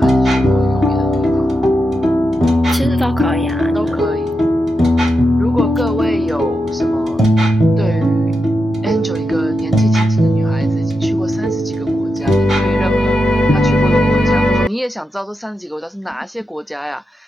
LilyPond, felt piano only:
\new Staff \with { instrumentName = "Felt piano" } { \time 6/8 \key g \major \tempo 4. = 50 <c, e'>8 g,8 d'8 e'8 g'8 e'8 | e,8 b,8 d'8 e'8 gis'8 e'8 | e,8 b,8 d'8 e'8 gis'8 e'8 | a,8 e8 cis'8 e'8 a'8 e'8 |
a,8 e8 cis'8 e'8 a'8 e'8 | g,4. d4. | }